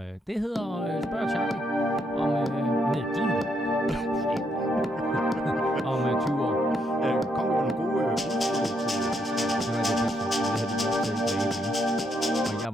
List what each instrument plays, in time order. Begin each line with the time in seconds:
0.56 supersaw synth A#3 D4 G4 D5 G5, kick
1.03 kick
1.51 kick
1.99 kick
2.46 supersaw synth A5, kick
2.94 kick
3.41 kick
3.89 kick
4.37 supersaw synth A#3 D#4 C5 G5, kick
4.84 kick
5.32 kick
5.80 kick
6.27 kick
6.75 kick
7.22 kick
7.70 kick
8.18 supersaw synth D4 D5, kick, shekere
8.30 shekere
8.41 shekere
8.54 shekere
8.65 kick, shekere
8.78 shekere
8.89 shekere
9.01 shekere
9.13 kick, shekere
9.25 shekere
9.38 shekere
9.49 shekere
9.60 kick, shekere
9.73 shekere
9.84 shekere
9.97 shekere
10.08 kick, shekere
10.20 shekere
10.32 shekere
10.44 shekere
10.56 kick, shekere
10.68 shekere
10.79 shekere
10.92 shekere
11.03 kick, shekere
11.16 shekere
11.27 shekere
11.40 shekere
11.51 kick, shekere
11.63 shekere
11.74 shekere
11.87 shekere
11.98 supersaw synth D#4 G4 C5, kick, shekere
12.11 shekere
12.22 shekere
12.35 shekere
12.45 kick, shekere
12.59 shekere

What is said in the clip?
øh, det hedder øh, Spørg Charlie om øh, med din vært, Claus Elming. om øh, 20 år. Ja, kom du med nogle gode øh, bud til, til, til seerne så? Ved du hvad, det var pisse sjovt, fordi det her det blev optaget i Greve, ikke? Og jeg